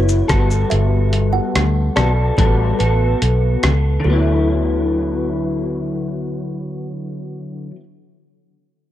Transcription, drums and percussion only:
0.09 shaker medium
0.29 kick medium
0.29 cross-stick medium
0.29 closed hi-hat soft
0.29 shaker soft
0.51 shaker medium
0.71 closed hi-hat medium
1.13 closed hi-hat soft
1.55 cross-stick medium
1.55 closed hi-hat medium
1.97 cross-stick medium
1.97 closed hi-hat soft
2.38 kick medium
2.38 closed hi-hat medium
2.80 closed hi-hat soft
3.22 closed hi-hat medium
3.63 cross-stick medium
3.63 closed hi-hat soft

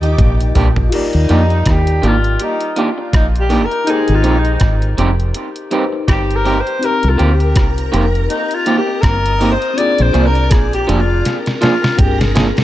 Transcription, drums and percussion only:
0.03 closed hi-hat soft
0.18 kick loud
0.18 closed hi-hat medium
0.18 high tom medium
0.40 closed hi-hat medium
0.55 mid tom medium
0.55 open hi-hat medium
0.76 floor tom medium
0.92 closed hi-hat medium
0.92 crash medium
1.13 closed hi-hat medium
1.29 closed hi-hat medium
1.50 closed hi-hat soft
1.66 kick loud
1.66 cross-stick loud
1.66 closed hi-hat medium
1.87 closed hi-hat medium
2.03 closed hi-hat medium
2.24 closed hi-hat soft
2.40 closed hi-hat medium
2.61 closed hi-hat soft
2.76 closed hi-hat medium
3.13 kick loud
3.13 cross-stick loud
3.13 closed hi-hat medium
3.36 closed hi-hat medium
3.50 open hi-hat medium
3.71 closed hi-hat soft
3.87 closed hi-hat medium
4.08 closed hi-hat medium
4.24 closed hi-hat medium
4.45 closed hi-hat soft
4.60 kick loud
4.60 cross-stick loud
4.60 closed hi-hat medium
4.82 closed hi-hat medium
4.98 closed hi-hat medium
5.20 closed hi-hat soft
5.34 closed hi-hat loud
5.56 closed hi-hat soft
5.71 closed hi-hat medium
6.08 kick loud
6.08 cross-stick loud
6.08 closed hi-hat medium
6.31 closed hi-hat medium
6.46 open hi-hat medium
6.67 closed hi-hat soft
6.83 closed hi-hat medium
7.03 closed hi-hat medium
7.19 closed hi-hat medium
7.40 closed hi-hat soft
7.56 kick loud
7.56 cross-stick loud
7.56 closed hi-hat loud
7.78 closed hi-hat medium
7.94 closed hi-hat medium
8.15 closed hi-hat soft
8.30 closed hi-hat loud
8.51 closed hi-hat medium
8.66 closed hi-hat medium
9.03 kick loud
9.03 cross-stick loud
9.03 closed hi-hat medium
9.26 closed hi-hat medium
9.41 open hi-hat medium
9.62 closed hi-hat soft
9.78 closed hi-hat medium
9.98 closed hi-hat medium
10.14 closed hi-hat medium
10.35 closed hi-hat soft
10.51 kick loud
10.51 cross-stick loud
10.51 closed hi-hat loud
10.73 closed hi-hat medium
10.89 closed hi-hat medium
11.25 snare medium
11.25 closed hi-hat medium
11.46 snare medium
11.46 closed hi-hat soft
11.62 snare medium
11.62 closed hi-hat medium
11.84 snare medium
11.99 kick loud
11.99 closed hi-hat medium
11.99 mid tom medium
12.21 snare medium
12.21 closed hi-hat medium
12.35 snare medium
12.35 closed hi-hat medium
12.57 snare medium
12.57 closed hi-hat soft

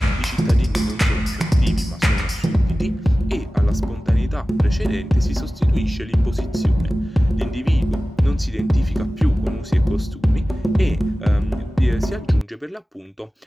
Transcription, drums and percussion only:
0.24 finger snap medium
0.24 open hi-hat medium
0.38 closed hi-hat soft
0.38 high conga medium
0.38 low conga medium
0.49 kick loud
0.49 closed hi-hat medium
0.64 closed hi-hat soft
0.75 finger snap medium
0.75 open hi-hat loud
0.75 high conga medium
0.90 closed hi-hat soft
1.01 kick loud
1.01 clap loud
1.01 closed hi-hat medium
1.15 high conga medium
1.26 open hi-hat loud
1.41 finger snap medium
1.41 closed hi-hat medium
1.41 low conga medium
1.52 kick loud
1.52 closed hi-hat medium
1.67 closed hi-hat medium
1.67 high conga medium
1.67 low conga medium
1.78 open hi-hat loud
2.03 kick loud
2.03 clap loud
2.03 closed hi-hat medium
2.03 high conga medium
2.18 clap soft
2.18 closed hi-hat soft
2.29 open hi-hat loud
2.44 closed hi-hat soft
2.44 high conga medium
2.44 low conga medium
2.55 kick loud
2.70 low conga medium
2.80 high conga medium
3.06 kick loud
3.21 high conga medium
3.31 high bongo medium
3.57 kick loud
3.71 high conga medium
3.83 high bongo medium
4.08 kick loud
4.08 high conga medium
4.49 high conga medium
4.60 kick loud
4.85 high bongo soft
4.85 high conga medium
5.11 kick loud
5.26 high conga medium
5.36 high bongo medium
5.62 kick loud
5.77 high conga medium
6.14 kick loud
6.14 high conga medium
6.38 high bongo medium
6.54 high conga medium
6.65 kick loud
6.80 low conga medium
6.91 high conga medium
7.16 kick loud
7.31 high conga medium
7.41 high bongo medium
7.67 kick loud
7.82 high conga medium
7.93 high bongo medium
8.19 kick loud
8.19 high conga medium
8.59 high conga medium
8.70 kick loud
8.96 high bongo soft
8.96 high conga medium
9.21 kick loud
9.37 high conga medium
9.47 high bongo medium
9.72 kick loud
9.87 high conga medium
10.24 kick loud
10.24 high conga medium
10.50 high bongo soft
10.65 high conga loud
10.75 kick loud
10.90 low conga medium
11.01 high conga medium
11.26 kick loud
11.42 high conga medium
11.52 high bongo medium
11.78 kick loud
11.93 high conga medium
12.03 high bongo medium
12.29 kick loud
12.29 high conga medium

